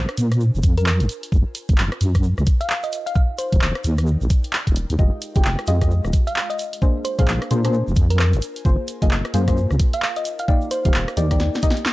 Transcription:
Already playing: analog synth pad D4 A#4 C5
0.09 analog synth pad G#5, cross-stick, closed hi-hat
0.17 wobble bass A#2, closed hi-hat, shaker
0.32 cross-stick, closed hi-hat, shaker
0.40 shaker
0.55 wobble bass F1, shaker
0.63 wobble bass F2, kick, closed hi-hat, shaker
0.77 synth pluck A#4, closed hi-hat, shaker
0.86 synth pluck A#4, clap, shaker
1.00 wobble bass G#1, closed hi-hat, shaker
1.09 analog synth pad F4, closed hi-hat, shaker
1.23 closed hi-hat, shaker
1.32 wobble bass F#1, kick, shaker
1.55 closed hi-hat, shaker
1.69 wobble bass F#1, kick, closed hi-hat, shaker
1.78 wobble bass F#1, clap, shaker
1.92 cross-stick, closed hi-hat
2.01 wobble bass F#2, closed hi-hat, shaker
2.15 kick, cross-stick, closed hi-hat, shaker
2.23 shaker
2.38 wobble bass C#2, cross-stick, shaker
2.47 kick, closed hi-hat, shaker
2.60 synth pluck F5, closed hi-hat, shaker
2.69 clap, shaker
2.83 synth pluck D#5, closed hi-hat, shaker
2.92 analog synth pad D#4, closed hi-hat, shaker
3.06 synth pluck F5, closed hi-hat, shaker
3.15 synth pluck F5, kick, shaker
3.38 synth pluck C5, closed hi-hat, shaker
3.52 wobble bass D#1, kick, closed hi-hat, shaker
3.61 wobble bass D#1, clap, shaker
3.75 cross-stick, closed hi-hat
3.84 wobble bass D#2, analog synth pad D5 G5, closed hi-hat, shaker
3.98 cross-stick, closed hi-hat, shaker
4.07 shaker
4.21 wobble bass A#1, shaker
4.30 kick, closed hi-hat, shaker
4.44 closed hi-hat, shaker
4.53 clap, shaker
4.67 wobble bass D#1, kick, closed hi-hat, shaker
4.76 closed hi-hat, shaker
4.90 wobble bass D#2, closed hi-hat, shaker
4.99 wobble bass F1, synth stab G#3 F4 G4 D#5, analog synth pad F4, kick, shaker
5.22 closed hi-hat, shaker
5.35 wobble bass F1, analog synth pad G#3, synth stab G#3 F4 G4 G5, kick, closed hi-hat, shaker
5.44 wobble bass F1, clap, shaker
5.59 cross-stick, closed hi-hat
5.67 wobble bass F2, synth stab G#3 F4 G4 D#5, closed hi-hat, shaker
5.72 analog synth pad D#5
5.81 synth stab G#3 F4 G4 D#5, kick, cross-stick, closed hi-hat, shaker
5.91 shaker
6.04 wobble bass D#1, cross-stick, shaker
6.13 kick, closed hi-hat, shaker
6.27 synth pluck F5, closed hi-hat, shaker
6.36 clap, shaker
6.50 synth pluck D#5, closed hi-hat, shaker
6.59 analog synth pad D4, closed hi-hat, shaker
6.73 closed hi-hat, shaker
6.82 synth stab A#3 D4 G#4 C5, analog synth pad C5, kick, shaker
6.97 analog synth pad A#4
7.05 synth pluck C5, closed hi-hat, shaker
7.19 wobble bass A#1, synth stab A#3 D4 G#4 F5, synth pluck C5, kick, closed hi-hat, shaker
7.28 wobble bass A#1, analog synth pad G#5, clap, shaker
7.42 cross-stick, closed hi-hat
7.51 wobble bass A#2, synth stab A#3 D4 G#4 C5, closed hi-hat, shaker
7.64 synth stab A#3 D4 G#4 C5, cross-stick, closed hi-hat, shaker
7.73 shaker
7.87 wobble bass F1, shaker
7.96 wobble bass F2, kick, closed hi-hat, shaker
8.10 synth pluck A#4, closed hi-hat, shaker
8.19 synth pluck A#4, clap, shaker
8.33 wobble bass G#1, closed hi-hat, shaker
8.42 analog synth pad F4, closed hi-hat, shaker
8.56 closed hi-hat, shaker
8.65 wobble bass F#1, synth stab A#3 F4 G#4 C5, kick, shaker
8.88 closed hi-hat, shaker
9.02 wobble bass F#1, synth stab A#3 F4 G#4 D#5, kick, closed hi-hat, shaker
9.11 wobble bass F#1, clap, shaker
9.25 cross-stick, closed hi-hat
9.34 wobble bass F#2, synth stab A#3 F4 G#4 C5, closed hi-hat, shaker
9.48 synth stab A#3 F4 G#4 C5, kick, cross-stick, closed hi-hat, shaker
9.57 shaker
9.71 wobble bass C#2, cross-stick, shaker
9.80 kick, closed hi-hat, shaker
9.93 synth pluck F5, closed hi-hat, shaker
10.02 clap, shaker
10.16 synth pluck D#5, closed hi-hat, shaker
10.25 analog synth pad D#4, closed hi-hat, shaker
10.39 synth pluck F5, closed hi-hat, shaker
10.48 synth stab A#3 D#4 G4 D5, synth pluck F5, kick, shaker
10.61 shaker
10.71 synth pluck C5, closed hi-hat, shaker
10.85 wobble bass D#1, synth stab A#3 D#4 G4 F5, kick, closed hi-hat, shaker
10.94 wobble bass D#1, clap, shaker
10.99 analog synth pad G5
11.08 cross-stick, closed hi-hat, shaker
11.17 wobble bass D#2, synth stab A#3 D#4 G4 D5, analog synth pad D5, closed hi-hat, shaker
11.31 synth stab A#3 D#4 G4 D5, kick, cross-stick, closed hi-hat, shaker
11.39 snare, shaker
11.54 snare, shaker
11.62 synth stab A#3 D#4 G4 D#5, kick, closed hi-hat, shaker
11.70 snare
11.77 closed hi-hat, shaker
11.86 snare, clap, shaker

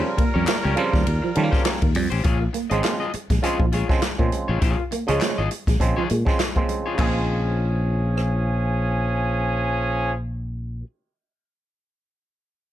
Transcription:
Already playing: clav C#3 F3 G3 C4, horn section G3 F4 A#4
0.04 muted clean electric guitar stroke
0.17 clean electric guitar A#3, muted clean electric guitar stroke, kick, ride
0.34 fingered electric bass F2, clean electric guitar G3 C#4 G4 C#5
0.47 clean electric guitar A#3, muted clean electric guitar stroke, snare, clap, ride
0.63 fingered electric bass C#2, clav G3 C#4, clean electric guitar C#4 G4 C#5
0.76 clav C#3 F3 G3 C4, muted clean electric guitar stroke, ride
0.92 fingered electric bass D#2, clean electric guitar G3, muted clean electric guitar stroke, kick, snare
1.06 fingered electric bass D#2, muted clean electric guitar stroke, ride
1.22 clean electric guitar F3, muted clean electric guitar stroke
1.35 clav C#3 F3 G3 A3, fingered electric bass D#3, clean electric guitar G3, ride
1.44 clav A#3
1.51 clean electric guitar C#4 G4 C5, kick, snare
1.65 muted clean electric guitar stroke, snare, clap, ride
1.81 fingered electric bass D#2, clean electric guitar A#3, muted clean electric guitar stroke, kick, ride
1.95 fingered electric bass F2, clean electric guitar G3, open hi-hat, ride
2.10 fingered electric bass A1, clean electric guitar C#4 G4 C5, ride
2.24 fingered electric bass A#1, clean electric guitar F4 G#4 C#5, kick, closed hi-hat
2.40 muted clean electric guitar stroke
2.53 clean electric guitar A#3, muted clean electric guitar stroke, closed hi-hat
2.70 fingered electric bass G#1, clav C#3 F3 G#3 C4, clean electric guitar G#3 F4 G#4 D#5, closed hi-hat
2.84 clean electric guitar A#3, muted clean electric guitar stroke, snare, clap, closed hi-hat
3.00 clean electric guitar F4 G#4 D#5
3.13 muted clean electric guitar stroke, muted fingered electric bass stroke, closed hi-hat
3.30 fingered electric bass A#1, clean electric guitar G#3, muted clean electric guitar stroke, kick, snare, closed hi-hat
3.42 clav C#3 F3 G#3 C4, clean electric guitar F4 G#4 C#5, muted clean electric guitar stroke, closed hi-hat
3.60 fingered electric bass A#1, clean electric guitar F3, muted clean electric guitar stroke, kick
3.72 clean electric guitar G#3 F4 G#4 C#5, closed hi-hat
3.89 clav C#3 F3 G#3 C4, muted clean electric guitar stroke, kick, snare
4.02 muted clean electric guitar stroke, snare, clap, closed hi-hat
4.18 fingered electric bass A#2, clav C#3 F3 G#3 C4, clean electric guitar A#3, muted clean electric guitar stroke, kick
4.32 clean electric guitar G#3, closed hi-hat
4.48 fingered electric bass A1, clean electric guitar F4 G#4 C#5
4.61 fingered electric bass A#1, clean electric guitar F4 G#4 C#5, kick, closed hi-hat
4.78 muted clean electric guitar stroke
4.91 clean electric guitar A#3, muted clean electric guitar stroke, closed hi-hat
5.07 fingered electric bass C#2, clav C#3 F3 G#3 C#4, clean electric guitar G#3 F4 G#4 D#5, closed hi-hat
5.21 clean electric guitar A#3, muted clean electric guitar stroke, snare, clap, closed hi-hat
5.38 fingered electric bass G#1, clean electric guitar F4 G#4 D#5
5.51 muted clean electric guitar stroke, closed hi-hat
5.67 fingered electric bass A#1, clean electric guitar G#3, muted clean electric guitar stroke, kick, snare, closed hi-hat
5.80 fingered electric bass A#1, clav C#3 F3 G#3 C4, muted clean electric guitar stroke, kick, closed hi-hat
5.97 clean electric guitar F3 F4 G#4 C#5
6.10 fingered electric bass A#2, clean electric guitar G#3, muted clean electric guitar stroke, closed hi-hat
6.25 clav C#3 F3 G#3 C4, muted clean electric guitar stroke, kick, snare
6.39 muted clean electric guitar stroke, snare, clap, closed hi-hat
6.55 clav C3 F3 G#3 C4, clean electric guitar A#3, muted clean electric guitar stroke, kick
6.62 clav C#3
6.69 clean electric guitar G#3, closed hi-hat
6.86 clean electric guitar F4 G#4 C#5
6.95 clav C#3 F3, clean electric guitar A#3 F4, kick, clap, crash
6.99 fingered electric bass A#1, horn section F3 C#4 G#4, clav G#3 C4, clean electric guitar G#4
8.17 cross-stick

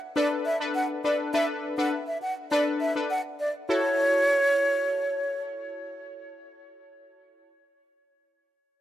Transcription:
0.16 synth stab D4 A4 B4, flute D5
0.46 flute E5
0.60 synth stab D4 A4 B4
0.75 flute F#5
1.04 synth stab D4 A4 B4, flute D5
1.34 synth stab D4 A4 B4, flute E5
1.78 synth stab D4 A4 B4, flute F#5
2.07 flute E5
2.22 flute F#5
2.51 synth stab D4 A4 B4, flute D5
2.81 flute E5
2.96 synth stab D4 A4 B4
3.10 flute F#5
3.40 flute D5
3.69 synth stab E4 F#4 A4, flute C#5

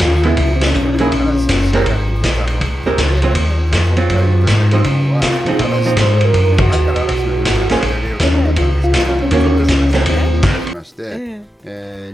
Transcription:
Already playing: tonewheel organ F4
0.00 tonewheel organ D#2, kick, snare, hi-hat pedal, ride
0.23 hollow-body jazz guitar G#3 B3 E4, ride
0.28 tonewheel organ E4
0.37 tonewheel organ C#2, kick, ride
0.56 tonewheel organ C4
0.61 snare, ride
0.67 tonewheel organ C#4
0.74 tonewheel organ B1, hi-hat pedal
0.98 hollow-body jazz guitar F#3 A#3 E4 G#4, ride
1.12 tonewheel organ A#1, kick, ride
1.49 tonewheel organ F#1, kick, snare, hi-hat pedal, ride
1.73 hollow-body jazz guitar G#3 C4 G4 A#4, ride
1.86 tonewheel organ G#1, kick, ride
2.24 tonewheel organ A#1, kick, snare, hi-hat pedal, ride
2.47 ride
2.61 tonewheel organ C2, kick, ride
2.86 tonewheel organ C2, hollow-body jazz guitar G#3 C4 G4 A#4
2.98 tonewheel organ C#2, kick, snare, hi-hat pedal, ride
3.22 hollow-body jazz guitar F#3 C4 F4, ride
3.35 tonewheel organ D#2, kick, ride
3.72 tonewheel organ F2, kick, snare, hi-hat pedal, ride
3.97 hollow-body jazz guitar F#3 C4 F4, ride
4.10 tonewheel organ F#2, kick, ride
4.47 tonewheel organ G#2, kick, snare, hi-hat pedal, ride
4.71 hollow-body jazz guitar F3 C4 D#4, ride
4.84 tonewheel organ C#3, kick, ride
5.22 tonewheel organ C3 F4, kick, snare, hi-hat pedal, ride
5.46 tonewheel organ C3, hollow-body jazz guitar F3 C4 D#4, ride
5.50 tonewheel organ G#4
5.59 tonewheel organ A#2, kick, ride
5.63 tonewheel organ C5
5.85 hollow-body jazz guitar F3 C4 D#4
5.97 tonewheel organ G#2, kick, snare, hi-hat pedal, ride
6.21 tonewheel organ A#4, ride
6.34 tonewheel organ F#2, kick, ride
6.58 tonewheel organ F#4, kick, ride
6.72 tonewheel organ D#2, hi-hat pedal
6.95 tonewheel organ D#2, ride
7.09 tonewheel organ B1, kick, ride
7.45 tonewheel organ G#1, kick, snare, hi-hat pedal, ride
7.69 tonewheel organ G#1, hollow-body jazz guitar A#3 C#4 G#4 C5, snare, ride
7.83 tonewheel organ A#1, kick, ride
8.06 tonewheel organ A#1
8.20 tonewheel organ D#2 C#4, kick, snare, hi-hat pedal, ride
8.45 tonewheel organ D#4
8.56 tonewheel organ C#2 F4, kick, ride
8.84 tonewheel organ F4
8.94 tonewheel organ C2, kick, snare, hi-hat pedal, ride
9.22 tonewheel organ C#4
9.31 tonewheel organ D#2 C#4, hollow-body jazz guitar D#3 A#3 C#4 F#4, kick, ride
9.68 tonewheel organ C#2, kick, snare, hi-hat pedal, ride
9.93 hollow-body jazz guitar F#3 A3 C4, snare, ride
10.06 tonewheel organ D#2 C4, kick, ride
10.43 kick, snare, hi-hat pedal, crash, ride
10.67 ride

